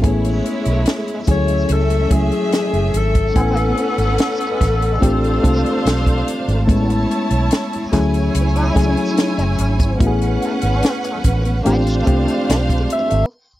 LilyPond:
<<
  \new Staff \with { instrumentName = "String section" } { \time 4/4 \key a \major \tempo 4 = 72 <gis e' cis''>4. <a cis' e''>2~ <a cis' e''>8 | <cis' b' fis''>2 <d' c'' f''>2 | <e' cis'' a''>4. <e' cis'' gis''>2~ <e' cis'' gis''>8 | <cis' b' fis''>2 <d' c'' f''>2 | }
  \new Staff \with { instrumentName = "Alto saxophone" } { \time 4/4 \key a \major r4. cis''8 a'8 gis'4 a'8~ | a'2.~ a'8 r8 | r1 | r2. r8 e''8 | }
  \new Staff \with { instrumentName = "Reed electric piano" } { \time 4/4 \key a \major <a b cis' e' gis'>4. <fis a cis' e' gis'>4 <fis a cis' e' gis'>4 r8 | <a b cis' e' gis''>4. r8 <a c' d' f' g'>8 <a c' d' f' a'>4 r8 | <gis a b cis' e'>4. <fis a cis' e' gis'>4 <fis a cis' e' gis'>4 r8 | <a b cis' e' fis' gis'>4. r8 <a c' d' f' g'>8 <a c' d' f' g'>4 r8 | }
  \new Staff \with { instrumentName = "Fingered electric bass" } { \clef bass \time 4/4 \key a \major a,,8 r16 b,,16 r8 d,8 cis,8 cis,16 r8 fis,,16 gis,,8 | a,,8 r16 gis,,16 r8 a,,8 a,,8 c,16 r16 b,,8 r16 gis,,16 | a,,8 r16 b,,16 r8 d,8 cis,8 cis,16 r8 fis,,16 gis,,8 | a,,8 r16 gis,,16 r8 a,,8 a,,8 c,16 r16 b,,8 r16 gis,,16 | }
  \new DrumStaff \with { instrumentName = "Drums" } \drummode { \time 4/4 <hh bd>16 hh16 hh16 hh16 <hh sn>16 hh16 <hh bd>16 hh16 hh16 hh16 <hh bd>16 hh16 <hh sn>16 hh16 hh16 <hh bd>16 | <hh bd>16 hh16 hh16 hh16 <hh sn>16 hh16 <hh bd sn>16 hh16 <hh bd>16 hh16 <hh bd>16 hh16 <hh sn>16 <hh bd>16 hh16 hh16 | <hh bd>16 hh16 hh16 hh16 <hh sn>16 hh16 <hh bd sn>16 hh16 hh16 hh16 <hh bd sn>16 hh16 <hh sn>16 hh16 hh16 <hh bd>16 | <hh bd>16 hh16 hh16 hh16 <hh sn>16 hh16 <hh bd>16 hh16 hh16 hh16 <hh bd>16 hh16 <hh sn>16 <hh bd>16 hh16 hh16 | }
>>